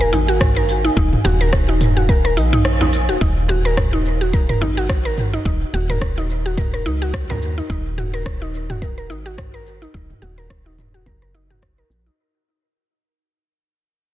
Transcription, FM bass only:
Already playing: D#1
0.13 G#1
0.97 D#1
1.25 D#1
2.37 A#1
3.09 D#1
3.21 D#1
4.61 G#1
5.45 D#1
5.73 D#1
6.86 C#2
7.42 D#2
7.70 D#1
9.10 G#1
9.94 D#1
10.22 D#1
11.06 F#1
11.90 A#1

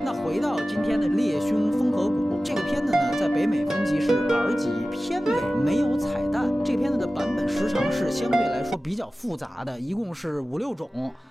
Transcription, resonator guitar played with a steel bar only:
Already playing: F5
0.58 D5
2.56 D5
2.93 F5
3.12 D5
3.70 C#5
4.09 B4
4.29 A#4
5.26 B4
7.19 D5
7.56 C#5
7.75 D5
8.33 F5

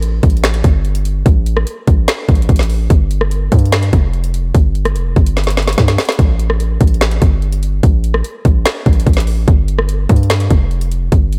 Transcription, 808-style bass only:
Already playing: A1
0.23 A1
0.64 G1
1.26 A1
1.88 A1
2.29 A1
2.49 A1
2.90 G1
3.52 G2
3.93 F1
4.55 G1
4.96 F1
5.16 G1
5.78 G2
6.19 A1
6.81 A1
7.22 G1
7.83 A1
8.45 A1
8.86 A1
9.07 A1
9.48 G1
10.09 G2
10.51 F1
11.12 G1

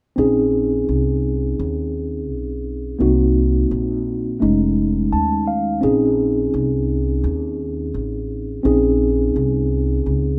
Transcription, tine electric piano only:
0.16 C4 C#4 D#4 G#4
2.99 A#3 C4 D#4 F#4
4.40 G#3 A3 C#4 D#4
5.13 A5
5.47 F5
5.81 C4 C#4 D#4 G#4
8.63 C4 C#4 D#4 G#4

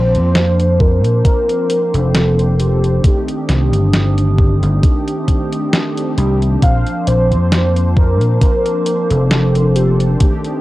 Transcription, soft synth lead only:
Already playing: C5
0.80 A#4
1.25 A#4
1.94 A4
2.60 G4
6.63 F5
7.07 C5
7.98 A#4
8.42 A#4
9.10 A4
9.76 G4

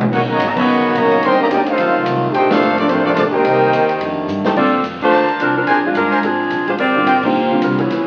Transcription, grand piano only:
4.56 D3 G3 C4 F4
6.96 D3 G3 C4 F4
7.24 D3 G3 C4 D#4
7.51 D3 G3 C4 F4

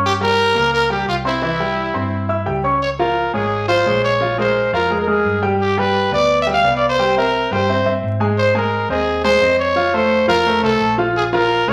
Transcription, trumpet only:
0.06 G4
0.23 A#4
0.74 A#4
0.92 G4
1.09 F4
1.27 E4
2.82 C#5
2.99 A#4
3.34 G#4
3.68 C5
4.05 C#5
4.40 C5
4.74 A#4
5.01 A#4
5.09 G#4
5.61 G4
5.79 B4
6.14 D5
6.42 E5
6.54 F5
6.77 D5
6.89 C5
7.18 A#4
7.52 C5
8.38 C5
8.57 A#4
8.91 G#4
9.24 C5
9.59 C#5
9.94 C5
10.29 A#4
10.64 A4
11.17 G#4
11.34 A#4

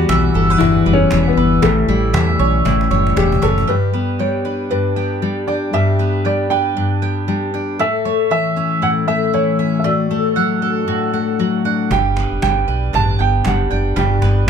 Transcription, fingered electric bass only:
0.09 B1
0.35 G1
0.60 G1
0.86 F#1
1.11 E1
1.36 G1
1.63 A1
1.88 A1
2.14 E2
2.40 B1
2.66 A1
2.91 F#1
3.17 E1
3.43 F#1
11.91 G1
12.32 F#1
12.43 G1
12.68 B1
12.94 A1
13.20 G1
13.45 F#1
13.71 F#1
13.97 G1
14.22 G1

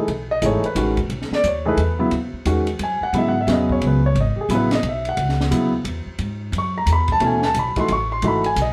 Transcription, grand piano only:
0.31 D#5
0.42 E3 A3 D#4 G#4 C#5
0.66 B4
0.76 D#3 G#3 C#4 F#4
1.35 D5
1.48 C#5
1.65 E3 A3 D#4 G#4 B4
1.99 C#3 F#3 B3 E4
2.46 D#3 G#3 C#4 F#4
2.83 G#5
3.03 F#5
3.14 C#3 F#3 B3 E4
3.18 E5
3.29 F#5
3.41 E5
3.47 C#3 F#3 B3 C#4
3.52 D#5
3.72 C#5
3.87 B4
4.06 C#5
4.21 D#5
4.41 G#4
4.50 C#3 F#3 B3 E4
4.55 B4
4.75 D#5
4.89 E5
5.09 F#5
5.51 C#3 F#3 B3 E4
6.58 C#6
6.78 A#5
6.93 B5
7.12 A5
7.20 B2 E3 A3 C#4
7.26 G#5
7.45 A5
7.59 B5
7.77 E3 A3 D#4 F#4 C6
7.92 C#6
8.12 C6
8.24 E3 A3 D#4 F#4
8.28 B5
8.46 G#5
8.62 D#5

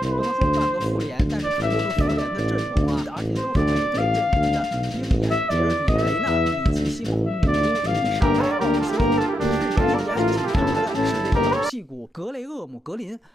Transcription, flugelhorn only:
0.04 C5
0.12 B4
0.19 C5
1.44 D5
1.63 E5
2.01 D5
2.08 E5
2.18 D5
3.36 C5
3.56 D5
3.98 F5
5.31 E5
5.49 D5
5.89 E5
7.26 E5
7.47 D5
7.87 F5
8.22 A#4
8.41 C#5
8.51 D5
8.60 A#4
8.79 A4
8.88 G4
8.97 A#4
9.18 A4
9.28 G4
9.36 G4
9.77 A4
9.94 D5
10.07 D5
10.15 A#4
10.36 A4
10.45 G4
10.54 A4
10.75 A4
10.88 G4
10.95 A4
11.35 A#4
11.54 C#5
11.64 D5

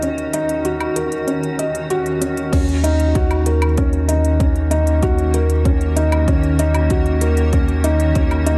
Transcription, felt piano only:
Already playing: C#4 D#4 F#4 A#4
0.03 C#4
0.34 D#4
0.65 F#4
0.96 A#4
1.27 C#4
1.59 D#5
1.90 F#4
2.21 C#4
2.52 C#4
2.84 D#4
3.15 F#4
3.46 A#4
3.78 C#4
4.08 D#4
4.40 C#4
4.71 D#4
5.03 F#4
5.34 A#4
5.65 C#4
5.96 D#4
6.28 C#4
6.59 D#4
6.90 F#4
7.21 A#4
7.53 C#4
7.84 D#4
8.16 C#4
8.46 D#4

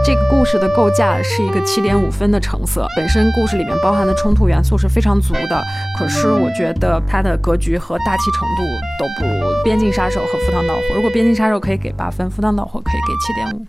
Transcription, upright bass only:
Already playing: C2
0.66 G2
1.86 G1
3.08 D2
3.70 E2
4.10 D2
4.31 C2
5.54 G2
6.76 G1
7.98 D2
9.20 G1
10.42 D2
11.64 G1
12.86 D2

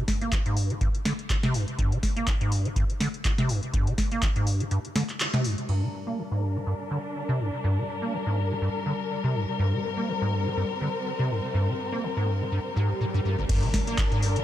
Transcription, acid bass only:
0.21 A#3
0.32 C3
0.46 G#2
0.57 G2
0.70 G3
0.81 G2
1.06 D3
1.43 C3
1.54 G2
1.79 G2
1.92 D3
2.17 A#3
2.27 C3
2.41 G#2
2.52 G2
2.65 G3
2.76 G2
3.01 D3
3.38 C3
3.49 G2
3.74 G2
3.87 D3
4.12 A#3
4.22 C3
4.36 G#2
4.47 G2
4.60 G3
4.71 G2
4.96 D3
5.34 C3
5.45 G2
5.69 G2
5.83 D3
6.07 A#3
6.18 C3
6.31 G#2
6.42 G2
6.56 G3
6.67 G2
6.91 D3
7.29 C3
7.40 G2
7.64 G2
7.78 D3
8.02 A#3
8.13 C3
8.26 G#2
8.37 G2
8.51 G3
8.62 G2
8.86 D3
9.24 C3
9.35 G2
9.59 G2
9.73 D3
9.97 A#3
10.08 C3
10.21 G#2
10.32 G2
10.46 G3
10.57 G2
10.81 D3
11.19 C3
11.30 G2
11.54 G2
11.68 D3
11.92 A#3
12.03 C3
12.17 G#2
12.27 G2
12.41 G3
12.52 G2
12.76 G#2
12.90 G2
13.01 A#2
13.14 G2
13.25 G2
13.39 G1
13.49 G2
13.63 D3
13.87 A#3
13.98 C3
14.12 G#2
14.23 G2
14.36 G3

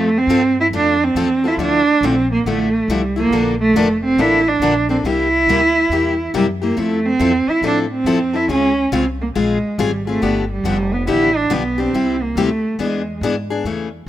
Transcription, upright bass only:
Already playing: F2
0.27 G2
0.71 F2
1.15 E2
1.57 D2
2.01 A#1
2.44 A1
2.88 C2
3.30 A#1
3.73 F1
4.17 A1
4.60 A#1
5.04 C2
5.47 D2
5.89 E2
6.34 F#2
6.77 F2
7.20 E2
7.47 muted upright bass stroke
7.62 A2
8.04 F2
8.48 C#2
8.92 C2
9.36 A#1
9.63 muted upright bass stroke
9.78 G#1
10.22 G1
10.64 F1
11.08 A1
11.51 B1
11.93 C2
12.35 D2
12.79 E2
13.21 G#2
13.64 E2

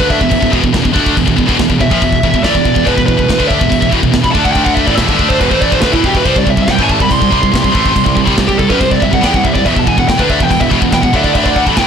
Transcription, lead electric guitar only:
0.10 E5
1.81 E5
2.44 D5
2.86 B4
3.06 B4
3.48 E5
4.24 B5
4.31 A5
4.44 F#5
4.52 G5
4.64 F#5
4.74 E5
4.86 D5
4.95 E5
5.29 C5
5.41 B4
5.51 C5
5.61 D5
5.71 C5
5.81 B4
5.92 E4
6.05 G4
6.16 B4
6.26 C5
6.38 D5
6.50 E5
6.62 F#5
6.71 G5
6.83 G#5
6.92 A5
7.02 B5
7.13 C6
8.48 G4
8.58 A4
8.70 B4
8.80 C5
8.91 D5
9.03 E5
9.13 F#5
9.25 G5
9.36 F#5
9.44 E5
9.54 D5
9.66 E5
9.79 A5
9.89 G#5
9.99 F#5
10.08 G5
10.20 B4
10.30 E5
10.43 G5
10.51 G5
10.61 E5
10.94 G5
11.02 F#5
11.16 E5
11.23 D5
11.34 E5
11.44 D5
11.56 F#5
11.67 A5
11.79 G5

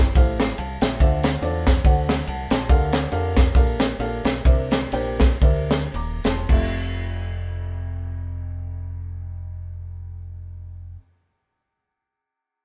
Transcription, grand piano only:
0.16 E4 G4 A4 C5 F5
0.58 F5 A5
0.82 E5 G5
1.00 D3 D4 F4 A4 C5 E5
1.42 D4 F4 A4 C5 D5
1.85 D3 D4 F#4 A4 C5 F#5
2.28 F#5 A5
2.51 A5 C6
2.69 D3 D4 G4 A4 A#4 F5
3.12 D4 G4 A4 A#4 F5
3.55 D4 G4 A4 A#4 F5
4.00 D4 G4 A4 A#4 F5
4.45 C3 D4 G4 A#4 C5 E5
4.93 D4 G4 A#4 C5 G5
5.42 D4 G4 A#4 C5 E5
5.95 A#5 D6
6.26 A5 C6
6.48 F2 A3 F4 G4
6.52 E5

